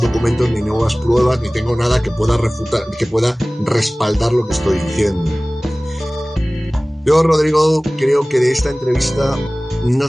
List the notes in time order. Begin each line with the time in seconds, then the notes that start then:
0.02 D2 E3 F#3 C4 E4 F#4 A4 D5, kick, closed hi-hat
0.22 B4
0.42 A4, closed hi-hat
0.61 D5
0.75 C#5 D5
0.79 D2, closed hi-hat
0.94 B4
1.12 A4
1.16 D2, snare, closed hi-hat
1.33 D5
1.46 C#5
1.52 D5, closed hi-hat
1.69 B4
1.90 A1 A4, kick, closed hi-hat
2.08 D5
2.23 C#5
2.28 D2 D5, kick, closed hi-hat
2.66 closed hi-hat
3.04 closed hi-hat
3.40 D3 B4, snare, closed hi-hat
3.77 A4, closed hi-hat
4.14 B4, kick, closed hi-hat
4.50 D2 E3 F#3 C4 E4 F#4 A4 D5, kick, closed hi-hat
4.88 A4, closed hi-hat
5.26 D2, snare, closed hi-hat
5.62 D2 B4, snare, closed hi-hat
5.99 A4 D5, closed hi-hat
6.36 A1 E3 F#3 C4, kick, closed hi-hat
6.74 D2, kick, closed hi-hat
7.11 closed hi-hat
7.47 closed hi-hat
7.84 D3 B4, snare, closed hi-hat
8.21 A4, closed hi-hat
8.58 B4, kick, snare, closed hi-hat
8.95 A1 C#3 G3 C#4 E4 G4 B4, kick, closed hi-hat
8.99 C5
9.32 A4, closed hi-hat
9.70 A1, closed hi-hat